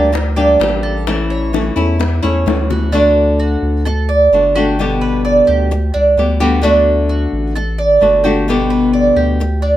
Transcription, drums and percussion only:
0.15 high bongo medium
0.61 high bongo medium
0.61 low bongo medium
1.07 high bongo medium
1.54 high bongo medium
1.78 high bongo soft
2.01 high bongo medium
2.24 high bongo soft
2.48 high bongo medium
2.71 low bongo medium

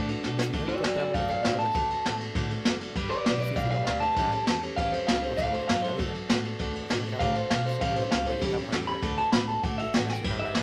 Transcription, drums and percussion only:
0.08 ride medium
0.24 snare medium
0.39 snare loud
0.54 kick loud
0.54 ride medium
0.68 ride medium
0.84 snare loud
0.84 ride medium
0.99 ride medium
1.14 kick loud
1.14 ride medium
1.30 ride medium
1.45 snare loud
1.45 ride medium
1.60 ride medium
1.75 kick loud
1.75 ride medium
1.90 ride medium
2.06 snare loud
2.06 ride medium
2.20 ride medium
2.35 kick loud
2.35 ride medium
2.50 ride medium
2.65 snare loud
2.65 ride medium
2.81 ride medium
2.96 kick loud
2.96 ride medium
3.11 ride medium
3.26 snare loud
3.26 ride medium
3.41 ride medium
3.56 kick loud
3.56 ride medium
3.71 ride medium
3.87 snare loud
3.87 ride medium
4.02 ride medium
4.16 kick loud
4.16 ride medium
4.32 ride medium
4.47 snare loud
4.47 ride medium
4.63 ride medium
4.78 kick loud
4.78 ride medium
4.93 ride medium
5.08 snare loud
5.08 ride medium
5.23 ride medium
5.38 kick loud
5.38 ride medium
5.54 ride medium
5.69 snare loud
5.69 ride medium
5.84 ride medium
5.99 kick loud
5.99 ride medium
6.15 ride medium
6.29 snare loud
6.29 ride medium
6.45 ride medium
6.60 kick loud
6.60 ride medium
6.76 ride medium
6.90 snare loud
6.90 ride medium
7.05 ride medium
7.20 kick loud
7.20 ride medium
7.35 ride medium
7.50 snare loud
7.50 ride medium
7.66 ride medium
7.81 kick loud
7.81 ride medium
7.96 ride medium
8.12 snare loud
8.12 ride medium
8.26 ride medium
8.42 kick loud
8.42 ride medium
8.57 ride medium
8.72 snare loud
8.72 ride medium
8.88 ride medium
9.02 kick loud
9.02 ride medium
9.18 ride medium
9.32 snare loud
9.32 ride medium
9.48 ride medium
9.64 kick loud
9.64 ride medium
9.79 ride medium
9.94 snare loud
9.94 ride medium
10.09 snare medium
10.24 kick loud
10.24 crash loud
10.55 snare loud
10.55 open hi-hat medium

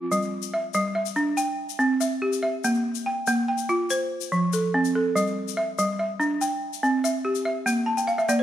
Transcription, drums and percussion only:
0.12 shaker medium
0.22 shaker soft
0.42 shaker medium
0.74 shaker medium
1.06 shaker soft
1.16 shaker soft
1.37 shaker medium
1.69 shaker soft
1.79 shaker soft
2.01 shaker medium
2.33 shaker soft
2.64 shaker medium
2.75 shaker soft
2.95 shaker medium
3.27 shaker medium
3.58 shaker soft
3.69 shaker soft
3.90 shaker medium
4.21 shaker medium
4.32 shaker soft
4.53 shaker medium
4.85 shaker soft
5.17 shaker medium
5.27 shaker soft
5.48 shaker soft
5.79 shaker medium
6.21 shaker soft
6.41 shaker medium
6.73 shaker soft
6.84 shaker soft
7.05 shaker medium
7.35 shaker soft
7.67 shaker medium
7.98 shaker soft
8.08 shaker soft
8.19 shaker soft
8.29 shaker medium

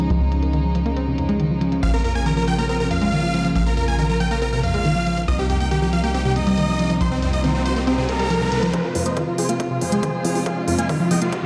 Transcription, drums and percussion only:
0.10 closed hi-hat medium
0.32 closed hi-hat medium
0.43 closed hi-hat medium
0.53 closed hi-hat medium
0.75 closed hi-hat medium
0.86 closed hi-hat medium
0.97 closed hi-hat medium
1.18 closed hi-hat medium
1.29 closed hi-hat medium
1.40 closed hi-hat medium
1.61 closed hi-hat medium
1.72 closed hi-hat medium
1.83 closed hi-hat medium
2.04 closed hi-hat medium
2.15 closed hi-hat medium
2.26 closed hi-hat medium
2.48 closed hi-hat medium
2.58 closed hi-hat medium
2.69 closed hi-hat medium
2.91 closed hi-hat medium
3.02 closed hi-hat medium
3.12 closed hi-hat medium
3.34 closed hi-hat medium
3.45 closed hi-hat medium
3.56 closed hi-hat medium
3.77 closed hi-hat medium
3.88 closed hi-hat medium
3.99 closed hi-hat medium
4.20 closed hi-hat medium
4.31 closed hi-hat medium
4.42 closed hi-hat medium
4.63 closed hi-hat medium
4.74 closed hi-hat medium
4.85 closed hi-hat medium
5.07 closed hi-hat medium
5.17 closed hi-hat medium
5.28 closed hi-hat medium
5.50 closed hi-hat medium
5.61 closed hi-hat medium
5.71 closed hi-hat medium
5.93 closed hi-hat medium
6.04 closed hi-hat medium
6.15 closed hi-hat medium
6.36 closed hi-hat medium
6.47 closed hi-hat medium
6.58 closed hi-hat medium
6.79 closed hi-hat medium
6.90 closed hi-hat medium
7.01 closed hi-hat medium
7.22 closed hi-hat medium
7.33 closed hi-hat medium
7.44 closed hi-hat medium
7.66 closed hi-hat medium
7.76 closed hi-hat medium
7.87 closed hi-hat medium
8.09 closed hi-hat medium
8.20 closed hi-hat medium
8.30 closed hi-hat medium
8.52 closed hi-hat loud
8.63 closed hi-hat medium
8.74 kick loud
8.74 closed hi-hat medium
8.95 open hi-hat loud
9.06 closed hi-hat medium
9.17 kick loud
9.17 closed hi-hat medium
9.38 open hi-hat loud
9.49 closed hi-hat medium
9.60 kick loud
9.60 closed hi-hat medium
9.81 open hi-hat loud
9.92 closed hi-hat medium
10.03 kick loud
10.03 closed hi-hat medium
10.25 open hi-hat loud
10.35 open hi-hat medium
10.46 kick loud
10.46 closed hi-hat medium
10.68 open hi-hat loud
10.79 closed hi-hat medium
10.89 kick loud
10.89 open hi-hat medium
11.11 open hi-hat loud
11.22 closed hi-hat medium
11.33 kick loud
11.33 closed hi-hat medium

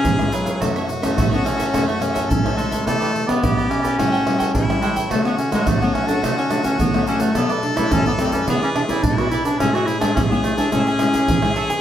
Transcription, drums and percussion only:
0.05 pandeiro medium
0.05 shaker medium
0.05 surdo loud
0.19 pandeiro soft
0.19 tamborim medium
0.19 shaker soft
0.32 pandeiro medium
0.32 shaker medium
0.47 pandeiro medium
0.47 shaker medium
0.47 surdo soft
0.62 pandeiro medium
0.62 tamborim medium
0.62 shaker medium
0.62 surdo medium
0.76 pandeiro soft
0.76 tamborim medium
0.76 shaker soft
0.89 pandeiro medium
0.89 shaker medium
1.03 pandeiro medium
1.03 tamborim medium
1.03 shaker medium
1.03 surdo soft
1.18 pandeiro medium
1.18 tamborim medium
1.18 shaker medium
1.18 surdo loud
1.33 pandeiro soft
1.33 shaker soft
1.46 pandeiro medium
1.46 tamborim medium
1.46 shaker medium
1.60 pandeiro medium
1.60 shaker medium
1.60 surdo soft
1.74 pandeiro medium
1.74 tamborim medium
1.74 shaker medium
1.74 surdo medium
1.89 pandeiro soft
1.89 shaker soft
2.02 pandeiro medium
2.02 tamborim medium
2.02 shaker medium
2.16 pandeiro medium
2.16 shaker medium
2.16 surdo soft
2.31 pandeiro medium
2.31 shaker medium
2.31 surdo loud
2.46 pandeiro soft
2.46 tamborim medium
2.46 shaker soft
2.58 pandeiro medium
2.58 shaker medium
2.72 pandeiro medium
2.72 shaker medium
2.72 surdo soft
2.87 pandeiro medium
2.87 tamborim medium
2.87 shaker medium
2.87 surdo medium
3.02 pandeiro soft
3.02 tamborim medium
3.02 shaker soft
3.16 pandeiro medium
3.29 pandeiro medium
3.29 tamborim medium
3.29 shaker medium
3.29 surdo soft
3.43 pandeiro medium
3.43 tamborim medium
3.43 shaker medium
3.43 surdo medium
3.59 pandeiro soft
3.59 shaker soft
3.71 pandeiro medium
3.71 tamborim medium
3.85 pandeiro medium
3.85 shaker medium
3.85 surdo soft
3.99 pandeiro medium
3.99 tamborim medium
3.99 shaker medium
3.99 surdo medium
4.14 pandeiro soft
4.14 shaker soft
4.27 pandeiro medium
4.27 tamborim medium
4.40 pandeiro medium
4.40 shaker medium
4.40 surdo soft
4.55 pandeiro medium
4.55 shaker medium
4.55 surdo medium
4.70 pandeiro soft
4.70 tamborim medium
4.70 shaker soft
4.82 pandeiro medium
4.82 shaker medium
4.96 pandeiro medium
4.96 shaker medium
4.96 surdo soft
5.11 pandeiro medium
5.11 tamborim medium
5.11 shaker medium
5.11 surdo medium
5.25 pandeiro soft
5.25 tamborim medium
5.25 shaker soft
5.38 pandeiro medium
5.38 shaker medium
5.52 pandeiro medium
5.52 tamborim medium
5.52 shaker medium
5.52 surdo soft
5.67 pandeiro medium
5.67 tamborim medium
5.67 shaker medium
5.67 surdo loud
5.82 pandeiro soft
5.82 shaker soft
5.95 pandeiro medium
5.95 tamborim medium
5.95 surdo soft
6.09 pandeiro medium
6.09 shaker medium
6.09 surdo soft
6.24 pandeiro medium
6.24 tamborim medium
6.24 shaker medium
6.24 surdo medium
6.38 pandeiro soft
6.38 shaker soft
6.51 pandeiro medium
6.51 tamborim medium
6.51 shaker medium
6.64 pandeiro medium
6.64 shaker medium
6.64 surdo soft
6.80 pandeiro medium
6.80 shaker medium
6.80 surdo medium
6.94 pandeiro soft
6.94 tamborim medium
6.94 shaker soft
7.07 pandeiro medium
7.07 shaker medium
7.20 pandeiro medium
7.20 shaker medium
7.20 surdo soft
7.35 pandeiro medium
7.35 tamborim medium
7.35 shaker medium
7.35 surdo medium
7.49 pandeiro soft
7.49 tamborim medium
7.49 shaker soft
7.63 pandeiro medium
7.77 pandeiro medium
7.77 tamborim medium
7.77 shaker medium
7.77 surdo soft
7.92 pandeiro medium
7.92 tamborim medium
7.92 shaker medium
7.92 surdo loud
8.06 pandeiro soft
8.06 shaker soft
8.19 pandeiro medium
8.19 tamborim medium
8.19 shaker medium
8.32 pandeiro medium
8.32 shaker medium
8.32 surdo soft
8.48 pandeiro medium
8.48 tamborim medium
8.48 shaker medium
8.48 surdo medium
8.63 pandeiro soft
8.63 shaker soft
8.76 pandeiro medium
8.76 tamborim medium
8.89 pandeiro medium
8.89 shaker medium
8.89 surdo soft
9.03 pandeiro medium
9.03 shaker medium
9.03 surdo loud
9.18 pandeiro soft
9.18 tamborim medium
9.18 shaker soft
9.31 pandeiro medium
9.31 shaker medium
9.45 pandeiro medium
9.45 shaker medium
9.45 surdo soft
9.60 pandeiro medium
9.60 tamborim medium
9.60 shaker medium
9.60 surdo medium
9.75 pandeiro soft
9.75 tamborim medium
9.75 shaker soft
9.88 pandeiro medium
9.88 shaker medium
10.01 pandeiro medium
10.01 tamborim medium
10.01 shaker medium
10.01 surdo soft
10.17 pandeiro medium
10.17 tamborim medium
10.17 shaker medium
10.17 surdo loud
10.31 pandeiro soft
10.31 shaker soft
10.44 pandeiro medium
10.44 tamborim medium
10.44 shaker medium
10.58 pandeiro medium
10.58 shaker medium
10.58 surdo soft
10.72 pandeiro medium
10.72 tamborim medium
10.72 shaker medium
10.72 surdo medium
10.87 pandeiro soft
10.87 shaker soft
10.99 pandeiro medium
10.99 tamborim medium
10.99 shaker medium
11.14 pandeiro medium
11.14 shaker medium
11.14 surdo soft
11.28 pandeiro medium
11.28 shaker medium
11.28 surdo loud
11.42 pandeiro soft
11.42 tamborim medium
11.42 shaker soft
11.56 pandeiro medium
11.70 pandeiro medium
11.70 shaker medium
11.70 surdo soft

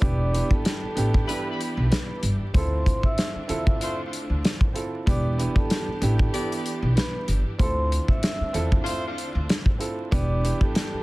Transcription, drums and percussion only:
0.02 kick loud
0.02 closed hi-hat medium
0.35 closed hi-hat medium
0.51 kick loud
0.65 snare loud
0.65 closed hi-hat loud
0.97 closed hi-hat medium
1.14 kick loud
1.29 closed hi-hat loud
1.61 closed hi-hat medium
1.92 snare loud
1.92 closed hi-hat medium
2.23 closed hi-hat medium
2.54 kick loud
2.54 closed hi-hat medium
2.86 kick medium
2.86 closed hi-hat medium
3.03 kick medium
3.18 snare loud
3.18 closed hi-hat loud
3.49 closed hi-hat medium
3.67 kick loud
3.81 closed hi-hat loud
4.13 closed hi-hat medium
4.45 snare loud
4.45 closed hi-hat medium
4.61 kick loud
4.75 closed hi-hat medium
5.07 kick loud
5.07 closed hi-hat medium
5.40 closed hi-hat medium
5.56 kick medium
5.70 snare loud
5.70 closed hi-hat loud
6.02 closed hi-hat medium
6.19 kick loud
6.34 closed hi-hat loud
6.52 closed hi-hat medium
6.66 closed hi-hat medium
6.97 snare loud
6.97 closed hi-hat medium
7.28 closed hi-hat medium
7.60 kick loud
7.60 closed hi-hat medium
7.92 closed hi-hat medium
8.08 kick medium
8.23 snare loud
8.23 closed hi-hat loud
8.54 closed hi-hat medium
8.72 kick loud
8.86 closed hi-hat loud
9.18 closed hi-hat medium
9.50 snare loud
9.50 closed hi-hat medium
9.66 kick medium
9.80 closed hi-hat medium
10.12 kick loud
10.12 closed hi-hat medium
10.45 closed hi-hat medium
10.61 kick medium
10.75 snare loud
10.75 closed hi-hat loud

